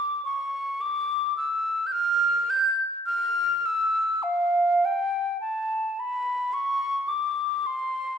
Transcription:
flute
Already playing: D6
0.25 C#6
0.81 D6
1.37 E6
1.86 G6
1.92 F6
2.50 G6
3.06 F6
3.66 E6
4.23 F5
4.85 G5
5.41 A5
5.99 B5
6.53 C#6
7.08 D6
7.66 C6

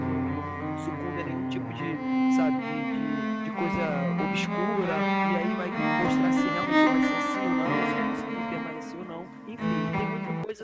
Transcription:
cello
Already playing: F#2 C3
0.28 D3
0.60 D#3
0.93 D3
1.26 C3
1.61 A#2
1.79 D3
1.95 C4
2.61 A#3
2.93 A3
3.56 G3
3.87 F3
4.18 G3
4.49 G#3
4.80 G3
5.41 A3
5.74 D#3 A#3
6.04 C4
6.37 D4
6.69 D#4
6.86 C4
7.02 D4
7.34 C4
7.65 D3 A#3
7.97 A3
8.29 A#3
9.59 E3 A3
9.93 G3
10.27 E3

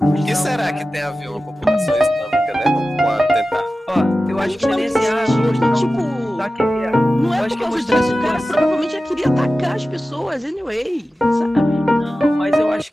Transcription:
upright piano
0.01 D3 D#3 G3
1.67 D#5
1.88 D5
2.01 D#5
2.33 F5
2.54 G5
2.65 D3 F3 C4 G#5
2.99 F5
3.20 D#5
3.30 F5
3.52 A#4
3.96 G2 F3 B3
4.63 C#4 C#5
4.95 A3 A4
5.28 C3 D#3 A#3
5.62 A#3 A#4
6.60 A3 A4
6.93 C3 D#3 A#3 A#4
7.92 G#2 F#3 B3 B4
8.57 D#4 D#5
9.25 C#3 F3 B3
11.21 A#3 A#4
11.56 D#3 G3 D4
11.88 A#3 A#4
12.21 D4 D5
12.53 D#4 D#5

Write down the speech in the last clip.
O mostrar. que um será cara- que tem a ver uma população islâmica, né? No, com a tentar. Ó, eu A acho que não é nem não assim, tem ah, eu vou sentido, mostrar tipo, Sabe o que, que é? Não é por é causa disso. O cara provavelmente já queria atacar as pessoas, anyway, sabe? Não, mas eu acho